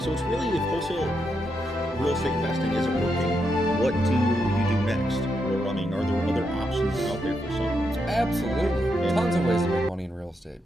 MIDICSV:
0, 0, Header, 1, 6, 480
1, 0, Start_track
1, 0, Key_signature, 0, "major"
1, 0, Tempo, 487409
1, 13, Time_signature, 2, 2, 24, 8
1, 3372, Tempo, 506329
1, 5778, Key_signature, -1, "major"
1, 6252, Tempo, 492611
1, 9590, End_track
2, 0, Start_track
2, 0, Title_t, "Violin section"
2, 0, Program_c, 0, 48
2, 4, Note_on_c, 0, 81, 73
2, 971, Note_off_c, 0, 81, 0
2, 974, Note_on_c, 0, 79, 58
2, 1454, Note_on_c, 0, 72, 65
2, 1456, Note_off_c, 0, 79, 0
2, 1921, Note_on_c, 0, 81, 80
2, 1934, Note_off_c, 0, 72, 0
2, 2397, Note_off_c, 0, 81, 0
2, 2404, Note_on_c, 0, 79, 70
2, 2888, Note_off_c, 0, 79, 0
2, 2900, Note_on_c, 0, 77, 79
2, 3372, Note_on_c, 0, 81, 83
2, 3377, Note_off_c, 0, 77, 0
2, 3827, Note_off_c, 0, 81, 0
2, 3838, Note_on_c, 0, 81, 81
2, 4540, Note_off_c, 0, 81, 0
2, 4553, Note_on_c, 0, 74, 64
2, 4799, Note_off_c, 0, 74, 0
2, 4802, Note_on_c, 0, 72, 51
2, 5523, Note_off_c, 0, 72, 0
2, 5777, Note_on_c, 0, 81, 38
2, 6219, Note_off_c, 0, 81, 0
2, 6254, Note_on_c, 0, 79, 46
2, 6731, Note_on_c, 0, 77, 44
2, 6738, Note_off_c, 0, 79, 0
2, 7218, Note_off_c, 0, 77, 0
2, 7220, Note_on_c, 0, 81, 50
2, 7698, Note_on_c, 0, 79, 45
2, 7699, Note_off_c, 0, 81, 0
2, 8167, Note_off_c, 0, 79, 0
2, 8179, Note_on_c, 0, 79, 56
2, 8647, Note_off_c, 0, 79, 0
2, 8656, Note_on_c, 0, 77, 50
2, 9126, Note_off_c, 0, 77, 0
2, 9133, Note_on_c, 0, 81, 60
2, 9590, Note_off_c, 0, 81, 0
2, 9590, End_track
3, 0, Start_track
3, 0, Title_t, "Violin section"
3, 0, Program_c, 1, 48
3, 0, Note_on_c, 1, 69, 40
3, 0, Note_on_c, 1, 71, 38
3, 468, Note_off_c, 1, 71, 0
3, 480, Note_off_c, 1, 69, 0
3, 480, Note_on_c, 1, 71, 38
3, 486, Note_on_c, 1, 67, 41
3, 958, Note_off_c, 1, 71, 0
3, 970, Note_on_c, 1, 72, 42
3, 1444, Note_off_c, 1, 67, 0
3, 1454, Note_off_c, 1, 72, 0
3, 1456, Note_on_c, 1, 67, 45
3, 1458, Note_on_c, 1, 76, 43
3, 1922, Note_off_c, 1, 67, 0
3, 1933, Note_on_c, 1, 71, 55
3, 1934, Note_on_c, 1, 67, 48
3, 1936, Note_off_c, 1, 76, 0
3, 2379, Note_off_c, 1, 71, 0
3, 2380, Note_off_c, 1, 67, 0
3, 2406, Note_on_c, 1, 67, 53
3, 2406, Note_on_c, 1, 72, 54
3, 2878, Note_off_c, 1, 72, 0
3, 2879, Note_off_c, 1, 67, 0
3, 2890, Note_on_c, 1, 72, 54
3, 2892, Note_on_c, 1, 69, 54
3, 3354, Note_off_c, 1, 69, 0
3, 3362, Note_off_c, 1, 72, 0
3, 3366, Note_on_c, 1, 69, 54
3, 3367, Note_on_c, 1, 74, 50
3, 3829, Note_off_c, 1, 69, 0
3, 3830, Note_off_c, 1, 74, 0
3, 3840, Note_on_c, 1, 69, 59
3, 3842, Note_on_c, 1, 72, 50
3, 4061, Note_off_c, 1, 69, 0
3, 4080, Note_on_c, 1, 66, 51
3, 4283, Note_off_c, 1, 72, 0
3, 4315, Note_on_c, 1, 65, 49
3, 4316, Note_off_c, 1, 66, 0
3, 4319, Note_on_c, 1, 71, 50
3, 4793, Note_off_c, 1, 71, 0
3, 4798, Note_on_c, 1, 72, 44
3, 4799, Note_on_c, 1, 64, 47
3, 4801, Note_off_c, 1, 65, 0
3, 5567, Note_off_c, 1, 72, 0
3, 5568, Note_off_c, 1, 64, 0
3, 5768, Note_on_c, 1, 77, 40
3, 6214, Note_off_c, 1, 77, 0
3, 6257, Note_on_c, 1, 76, 40
3, 6732, Note_on_c, 1, 74, 48
3, 6740, Note_off_c, 1, 76, 0
3, 7209, Note_off_c, 1, 74, 0
3, 7217, Note_on_c, 1, 76, 42
3, 7697, Note_on_c, 1, 74, 50
3, 7698, Note_off_c, 1, 76, 0
3, 8176, Note_off_c, 1, 74, 0
3, 8177, Note_on_c, 1, 72, 50
3, 8641, Note_off_c, 1, 72, 0
3, 8653, Note_on_c, 1, 72, 58
3, 9590, Note_off_c, 1, 72, 0
3, 9590, End_track
4, 0, Start_track
4, 0, Title_t, "Cello section"
4, 0, Program_c, 2, 48
4, 16, Note_on_c, 2, 48, 43
4, 488, Note_off_c, 2, 48, 0
4, 498, Note_on_c, 2, 43, 46
4, 967, Note_off_c, 2, 43, 0
4, 978, Note_on_c, 2, 40, 48
4, 1925, Note_off_c, 2, 40, 0
4, 1937, Note_on_c, 2, 40, 56
4, 2854, Note_off_c, 2, 40, 0
4, 2891, Note_on_c, 2, 41, 67
4, 3841, Note_off_c, 2, 41, 0
4, 3842, Note_on_c, 2, 42, 58
4, 4282, Note_off_c, 2, 42, 0
4, 4317, Note_on_c, 2, 43, 49
4, 4796, Note_on_c, 2, 48, 45
4, 4801, Note_off_c, 2, 43, 0
4, 5233, Note_off_c, 2, 48, 0
4, 5289, Note_on_c, 2, 50, 46
4, 5365, Note_off_c, 2, 50, 0
4, 5537, Note_on_c, 2, 52, 40
4, 5773, Note_off_c, 2, 52, 0
4, 5776, Note_on_c, 2, 60, 58
4, 5998, Note_off_c, 2, 60, 0
4, 6018, Note_on_c, 2, 62, 53
4, 6253, Note_on_c, 2, 64, 50
4, 6254, Note_off_c, 2, 62, 0
4, 6495, Note_off_c, 2, 64, 0
4, 6496, Note_on_c, 2, 67, 55
4, 6733, Note_off_c, 2, 67, 0
4, 6741, Note_on_c, 2, 65, 69
4, 6819, Note_off_c, 2, 65, 0
4, 6986, Note_on_c, 2, 62, 55
4, 7063, Note_off_c, 2, 62, 0
4, 7231, Note_on_c, 2, 64, 56
4, 7461, Note_off_c, 2, 64, 0
4, 7466, Note_on_c, 2, 62, 58
4, 7703, Note_off_c, 2, 62, 0
4, 7706, Note_on_c, 2, 60, 74
4, 7784, Note_off_c, 2, 60, 0
4, 7941, Note_on_c, 2, 62, 61
4, 8174, Note_off_c, 2, 62, 0
4, 8183, Note_on_c, 2, 64, 67
4, 8414, Note_off_c, 2, 64, 0
4, 8420, Note_on_c, 2, 67, 67
4, 8657, Note_off_c, 2, 67, 0
4, 8660, Note_on_c, 2, 65, 80
4, 9126, Note_off_c, 2, 65, 0
4, 9138, Note_on_c, 2, 65, 77
4, 9371, Note_off_c, 2, 65, 0
4, 9374, Note_on_c, 2, 67, 72
4, 9590, Note_off_c, 2, 67, 0
4, 9590, End_track
5, 0, Start_track
5, 0, Title_t, "Viola section"
5, 0, Program_c, 3, 48
5, 15, Note_on_c, 3, 52, 39
5, 16, Note_on_c, 3, 64, 38
5, 258, Note_off_c, 3, 52, 0
5, 258, Note_on_c, 3, 53, 43
5, 489, Note_off_c, 3, 64, 0
5, 491, Note_on_c, 3, 62, 36
5, 492, Note_on_c, 3, 55, 39
5, 497, Note_off_c, 3, 53, 0
5, 733, Note_off_c, 3, 55, 0
5, 735, Note_on_c, 3, 50, 40
5, 814, Note_off_c, 3, 50, 0
5, 973, Note_off_c, 3, 62, 0
5, 974, Note_on_c, 3, 52, 46
5, 977, Note_on_c, 3, 64, 41
5, 1211, Note_off_c, 3, 52, 0
5, 1214, Note_on_c, 3, 55, 46
5, 1443, Note_off_c, 3, 64, 0
5, 1455, Note_on_c, 3, 52, 42
5, 1455, Note_on_c, 3, 64, 39
5, 1456, Note_off_c, 3, 55, 0
5, 1920, Note_off_c, 3, 64, 0
5, 1924, Note_off_c, 3, 52, 0
5, 1932, Note_on_c, 3, 64, 41
5, 1933, Note_on_c, 3, 55, 50
5, 2156, Note_off_c, 3, 64, 0
5, 2172, Note_on_c, 3, 62, 49
5, 2251, Note_off_c, 3, 62, 0
5, 2379, Note_off_c, 3, 55, 0
5, 2398, Note_on_c, 3, 60, 49
5, 2399, Note_on_c, 3, 55, 44
5, 2875, Note_off_c, 3, 60, 0
5, 2876, Note_off_c, 3, 55, 0
5, 2885, Note_on_c, 3, 60, 47
5, 2889, Note_on_c, 3, 65, 53
5, 3369, Note_on_c, 3, 57, 50
5, 3369, Note_on_c, 3, 62, 44
5, 3370, Note_off_c, 3, 60, 0
5, 3372, Note_off_c, 3, 65, 0
5, 3831, Note_off_c, 3, 62, 0
5, 3832, Note_off_c, 3, 57, 0
5, 3841, Note_on_c, 3, 62, 48
5, 3843, Note_on_c, 3, 57, 48
5, 4282, Note_off_c, 3, 62, 0
5, 4283, Note_off_c, 3, 57, 0
5, 4313, Note_on_c, 3, 62, 44
5, 4315, Note_on_c, 3, 55, 42
5, 4782, Note_off_c, 3, 55, 0
5, 4790, Note_off_c, 3, 62, 0
5, 4793, Note_on_c, 3, 55, 47
5, 4795, Note_on_c, 3, 60, 43
5, 5565, Note_off_c, 3, 55, 0
5, 5582, Note_off_c, 3, 60, 0
5, 5772, Note_on_c, 3, 57, 41
5, 6217, Note_off_c, 3, 57, 0
5, 6251, Note_on_c, 3, 60, 37
5, 6728, Note_on_c, 3, 57, 43
5, 6737, Note_off_c, 3, 60, 0
5, 7209, Note_off_c, 3, 57, 0
5, 7221, Note_on_c, 3, 57, 41
5, 7690, Note_off_c, 3, 57, 0
5, 7697, Note_on_c, 3, 58, 45
5, 8166, Note_off_c, 3, 58, 0
5, 8176, Note_on_c, 3, 55, 44
5, 8655, Note_off_c, 3, 55, 0
5, 8656, Note_on_c, 3, 57, 52
5, 8888, Note_on_c, 3, 60, 51
5, 8896, Note_off_c, 3, 57, 0
5, 9590, Note_off_c, 3, 60, 0
5, 9590, End_track
6, 0, Start_track
6, 0, Title_t, "Double bass section"
6, 0, Program_c, 4, 48
6, 12, Note_on_c, 4, 36, 42
6, 462, Note_off_c, 4, 36, 0
6, 492, Note_on_c, 4, 31, 41
6, 940, Note_off_c, 4, 31, 0
6, 970, Note_on_c, 4, 28, 47
6, 1420, Note_off_c, 4, 28, 0
6, 1929, Note_on_c, 4, 28, 46
6, 2377, Note_off_c, 4, 28, 0
6, 2887, Note_on_c, 4, 29, 55
6, 3337, Note_off_c, 4, 29, 0
6, 3837, Note_on_c, 4, 30, 52
6, 4280, Note_off_c, 4, 30, 0
6, 4313, Note_on_c, 4, 31, 49
6, 4766, Note_off_c, 4, 31, 0
6, 4798, Note_on_c, 4, 36, 45
6, 5257, Note_off_c, 4, 36, 0
6, 5773, Note_on_c, 4, 41, 44
6, 6217, Note_off_c, 4, 41, 0
6, 6251, Note_on_c, 4, 36, 49
6, 6727, Note_off_c, 4, 36, 0
6, 6742, Note_on_c, 4, 38, 49
6, 7221, Note_on_c, 4, 36, 46
6, 7224, Note_off_c, 4, 38, 0
6, 7690, Note_off_c, 4, 36, 0
6, 7697, Note_on_c, 4, 34, 51
6, 8176, Note_off_c, 4, 34, 0
6, 8177, Note_on_c, 4, 36, 56
6, 8645, Note_off_c, 4, 36, 0
6, 8654, Note_on_c, 4, 41, 62
6, 9590, Note_off_c, 4, 41, 0
6, 9590, End_track
0, 0, End_of_file